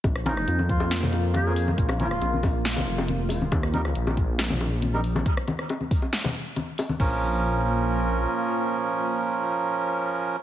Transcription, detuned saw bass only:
X:1
M:4/4
L:1/8
Q:1/4=138
K:Bbm
V:1 name="Detuned saw bass" clef=bass
B,,,2 F,,6 | B,,,2 B,,,3 F,,,3 | E,,2 B,,,6 | z8 |
B,,,6 z2 | z8 |]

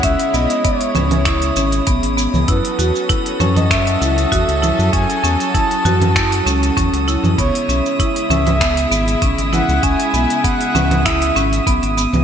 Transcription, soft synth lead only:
X:1
M:4/4
L:1/16
Q:"Swing 16ths" 1/4=98
K:C#m
V:1 name="Soft synth lead"
e2 d2 c8- c2 z2 | B6 c d e6 e2 | g4 a6 z6 | c4 z2 e6 z2 f2 |
g4 f4 e4 z4 |]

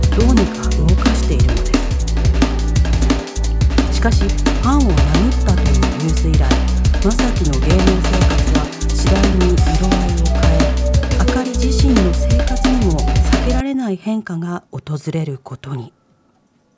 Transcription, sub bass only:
X:1
M:4/4
L:1/16
Q:1/4=176
K:G
V:1 name="Sub bass" clef=bass
B,,,4- B,,, z2 B,,,8- B,,, | E,,,6 z A,,,8- A,,,- | A,,,4- A,,, z2 A,,,4- A,,, B,,, B,,,3 | G,,,6 z B,,,8- B,,,- |
B,,,4- B,,, z2 B,,,8- B,,, | E,,,6 z A,,,8- A,,,- | A,,,4- A,,, z2 A,,,4- A,,, B,,, B,,,3 | G,,,6 z B,,,8- B,,,- |
B,,,4- B,,, z2 B,,,8- B,,, | E,,,6 z A,,,8- A,,, |]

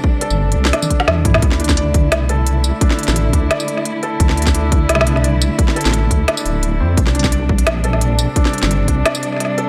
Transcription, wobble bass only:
X:1
M:4/4
L:1/16
Q:"Swing 16ths" 1/4=173
K:Cmix
V:1 name="Wobble bass" clef=bass
z3 G,,,3 C,,2 z4 E,,4 | D,,6 D,,2 C,,6- C,, z | z3 A,,,3 D,,2 z8 | D,,6 D,,2 C,,6- C,, z |
z3 A,,,3 D,,2 z2 D,,,4 F,,2 | C,,6 C,,2 B,,,6- B,,, z | z3 G,,,3 C,,2 z8 |]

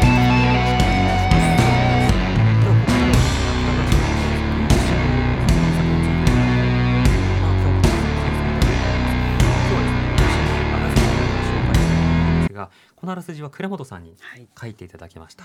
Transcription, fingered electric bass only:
X:1
M:4/4
L:1/16
Q:"Swing" 1/4=77
K:Bm
V:1 name="Fingered electric bass" clef=bass
B,,,4 F,,,2 E,,,2 B,,,,2 F,,,2 A,,,2 B,,,2 | B,,,,4 D,,,4 B,,,,3 B,,,, E,,,4 | B,,,4 F,,,4 D,,,4 B,,,,4 | B,,,,4 D,,,4 B,,,,3 B,,,, E,,,4 |]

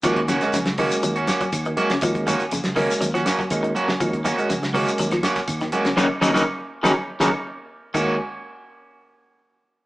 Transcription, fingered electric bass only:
X:1
M:4/4
L:1/16
Q:1/4=122
K:Ebm
V:1 name="Fingered electric bass" clef=bass
E,,3 z B,,, D,,2 z E,,2 z2 E,,2 z2 | E,,3 z B,,, D,,2 z E,,2 z2 E,,2 z2 | E,,3 z B,,, D,,2 z E,,2 z2 E,,2 z2 | E,, z E,, E,, z3 E,, z2 E,, z4 z |
E,,2 z12 z2 |]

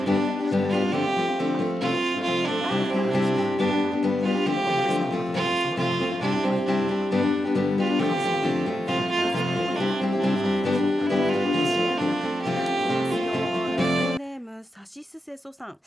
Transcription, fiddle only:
X:1
M:4/4
L:1/8
Q:1/4=136
K:Flyd
V:1 name="Fiddle"
D2 z F G3 z | F2 F D2 C D2 | D2 z F G3 z | F2 F2 D C D2 |
D2 z F G3 z | F F F2 D C D2 | D2 E F3 D2 | G3 F3 d2 |]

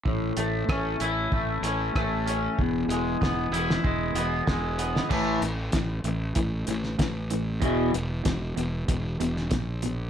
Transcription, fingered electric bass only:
X:1
M:4/4
L:1/8
Q:1/4=95
K:A
V:1 name="Fingered electric bass" clef=bass
A,,, A,,, A,,, A,,, A,,, A,,, A,,,2 | E,,, E,,, E,,, E,,, E,,, E,,, E,,,2 | A,,, A,,, A,,, A,,, A,,, A,,, A,,,2 | E,,, E,,, E,,, E,,, E,,, E,,, _B,,,2 |]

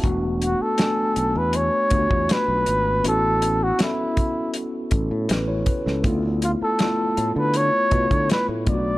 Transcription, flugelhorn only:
X:1
M:4/4
L:1/16
Q:1/4=80
K:Emix
V:1 name="Flugelhorn"
z2 F A4 B c4 B4 | A3 F E4 z8 | z2 =F A4 B c4 B2 d2 |]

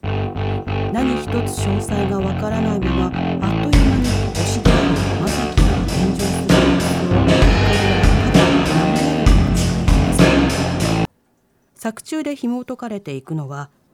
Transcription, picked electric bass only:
X:1
M:6/8
L:1/8
Q:3/8=65
K:Fmix
V:1 name="Picked electric bass" clef=bass
G,,, G,,, G,,, D,, G,,, G,,, | F,,, F,,, F,,, C,, F,,, A,,, | G,,, G,,, G,,, D,, G,,, D,, | F,,, F,,, F,,, C,, F,,, C,, |
G,,, G,,, G,,, D,, E,,2 | F,,,2 F,,, C,, F,,, A,,, |]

